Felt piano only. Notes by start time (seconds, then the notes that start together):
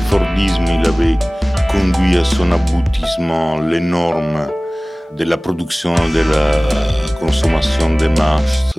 0.12 E5
1.21 D5
1.57 E5
1.94 G5
3.03 E5
4.12 D5
4.48 A4
6.33 C5
6.70 E5
7.43 D5
8.16 C5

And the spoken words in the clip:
Fordisme, il avait conduit à son aboutissement les normes de la production, de la consommation des marches,